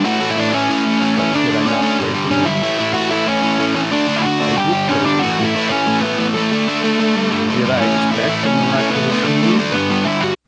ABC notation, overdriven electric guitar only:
X:1
M:4/4
L:1/8
Q:1/4=186
K:Amix
V:1 name="Overdriven electric guitar" clef=bass
[A,,E,A,] [A,,E,A,] [A,,E,A,] [A,,E,A,] [A,,E,A,] [A,,E,A,] [A,,E,A,] [A,,E,A,] | [D,A,D] [D,A,D] [D,A,D] [D,A,D] [G,,D,G,] [G,,D,G,] [G,,D,G,] [G,,D,G,] | [A,,E,A,] [A,,E,A,] [A,,E,A,] [A,,E,A,] [A,,E,A,] [A,,E,A,] [A,,E,A,] [A,,E,A,] | [D,A,D] [D,A,D] [D,A,D] [D,A,D] [G,,D,G,] [G,,D,G,] [G,,D,G,] [G,,D,G,] |
[A,,E,A,] [A,,E,A,] [A,,E,A,] [A,,E,A,] [A,,E,A,] [A,,E,A,] [A,,E,A,] [A,,E,A,] | [D,A,D] [D,A,D] [D,A,D] [D,A,D] [G,,D,G,] [G,,D,G,] [G,,D,G,] [G,,D,G,] | [A,,E,A,] [A,,E,A,] [A,,E,A,] [A,,E,A,] [A,,E,A,] [A,,E,A,] [A,,E,A,] [A,,E,A,] | [D,A,D] [D,A,D] [D,A,D] [D,A,D] [G,,D,G,] [G,,D,G,] [G,,D,G,] [G,,D,G,] |]